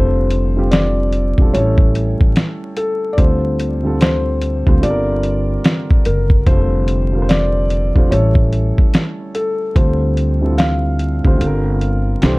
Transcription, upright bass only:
Already playing: F1
1.38 E1
1.54 A1
2.21 A1
3.18 D2
4.67 D2
4.83 G1
6.06 F#1
6.47 F1
7.96 E1
8.12 A1
8.78 A1
9.76 D2
11.25 D2
11.41 G1
12.23 C2

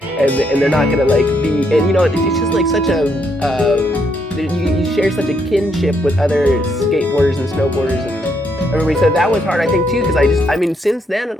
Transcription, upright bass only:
Already playing: A1
0.37 A1
0.72 B1
1.08 C#2
1.44 G#2
1.80 F#2
2.15 E2
2.51 C#2
2.88 A1
3.24 G#1
3.59 A1
3.95 B1
4.13 muted upright bass stroke
4.31 F#2
4.66 D#2
5.02 B1
5.38 D#2
5.74 F2
6.10 F#2
6.45 D#2
6.81 C#2
7.00 muted upright bass stroke
7.18 F#2
7.53 E2
7.89 D#2
8.07 muted upright bass stroke
8.25 C#2
8.61 B1
8.97 A1
9.33 G#1
9.69 B1
10.04 C#2
10.40 D#2

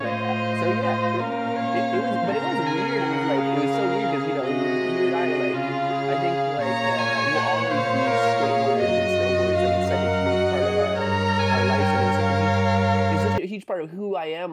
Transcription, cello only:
0.04 A2
1.20 A#2
2.30 C#3
4.44 C3
5.53 C#3
6.63 A#2
8.80 F#2
11.00 G2

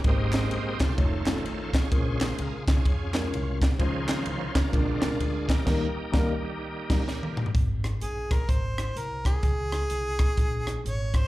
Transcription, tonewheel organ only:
0.05 G#3 A#3 C4 G4 C5 D#5
0.37 G4 C5 D#5
0.83 A4 C5 F5
0.99 D#3 A3 C#4
1.75 F4 G#4 C#5
1.92 C#3 G#3 C5
2.22 C5
2.41 A#4
2.70 C#4 F4 G#4
3.62 G4
3.80 D#3 F3 C#4 F4 G#4 C5
4.27 C5
4.57 D4 F4 A#4
4.75 D3 G#3 C4
5.04 A#4
5.20 G#4
5.48 A#3 D#4 G4
6.42 D#3 G3 A#3

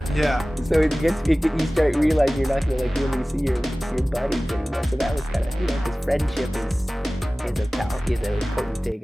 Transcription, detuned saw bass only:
0.06 F#1
2.45 D#1
2.62 D#1
2.79 F#1
5.00 D#1
5.34 E1
5.51 G#1
7.90 E1
8.07 E1
8.24 G#1

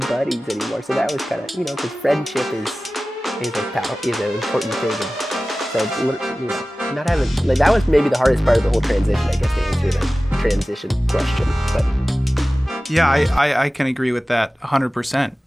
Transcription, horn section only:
0.01 G#3 A#3 C4 D#4 A#4
0.90 G3 G#3 C4 D#4 G4
2.07 G3 G#3 C4 D#4 G4
2.37 G3 A#3 C4 E4 G4
3.25 G3 A#3 C4 E4 G4
3.55 G3 A#3 C4 E4 G4
4.43 G3 A#3 C4 E4 G4
4.73 G3 A#3 C4 E4 G4
5.32 G3 A#3 C4 E4 G4
5.90 G3 A#3 C4 E4 G4
6.20 G3 A#3 C4 E4 G4
6.49 G3 A#3 C4 E4 G4
6.78 G3 A#3 C4 E4 G4
7.08 G3 G#3 C4 D#4 G4
7.96 G3 G#3 C4 D#4 G4
8.55 G3 G#3 C4 D#4 G4
9.14 G#3 C4 D#4 G#4
9.43 G#3 A#3 C4 D#4 A#4
10.31 G3 G#3 C4 D#4 G4
11.09 G3 G#3 C4 D#4 G4
11.79 G3 A#3 C4 E4 G4
12.67 G3 A#3 C4 E4 G4
13.26 G3 A#3 C4 E4 G4

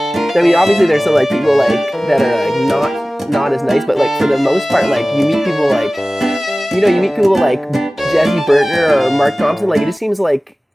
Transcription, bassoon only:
Already playing: D3
0.41 D3
0.67 F3
0.92 A2
1.43 A2
1.93 E3
2.44 E3
2.70 G3
2.94 A#3
3.45 A#3
3.94 D3
4.45 D3
4.69 F3
4.95 A2
5.46 D3
5.97 G2
6.47 G3
6.97 D3
7.47 D3
7.98 D2
8.50 D3
8.74 F2
8.98 A2
9.49 A2

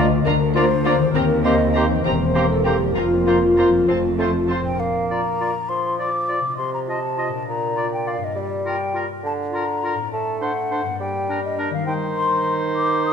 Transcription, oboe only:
0.56 D5
0.86 D5
1.45 C5
1.75 C5
2.35 C5
2.66 C5
3.27 C5
3.58 C5
4.20 C5
4.50 C5
5.11 D5
5.41 D5
5.99 D5
6.29 D5
6.89 D#5
7.19 D#5
7.77 D5
8.07 D5
8.66 A#4
8.96 A#4
9.55 A#4
9.84 A#4
10.42 C5
10.71 C5
11.30 A#4
11.58 A#4
11.88 C5

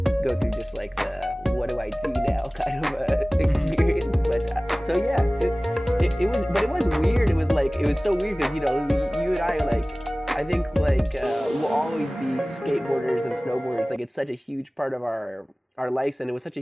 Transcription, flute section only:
3.78 C#4 A#4 F5
5.64 G#4
7.50 D#4 A#4 F#5
11.23 C#4 A#4 F5

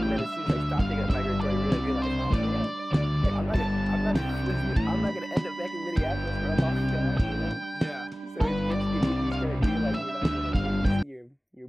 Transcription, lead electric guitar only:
0.03 G5
0.18 E5
0.79 F5
1.10 E5
1.41 D5
2.02 C5
2.33 D5
2.93 D5
3.54 A5
4.15 G5
4.76 B5
5.37 B5
5.96 G5
7.18 G5
8.41 B4
8.70 D5
9.32 F5
9.63 G5
9.94 E5
10.53 F5
10.85 G5

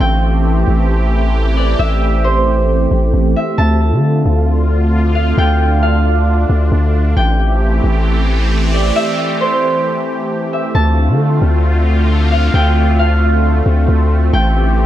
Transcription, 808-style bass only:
0.00 A1
0.67 A1
1.79 A1
2.91 A1
3.14 A1
3.58 D2
3.92 D3
4.26 D2
5.38 D2
6.50 D2
6.72 D2
7.17 A1
7.84 A1
10.75 D2
11.08 D3
11.42 D2
12.54 D2
13.66 D2
13.88 D2
14.33 A1

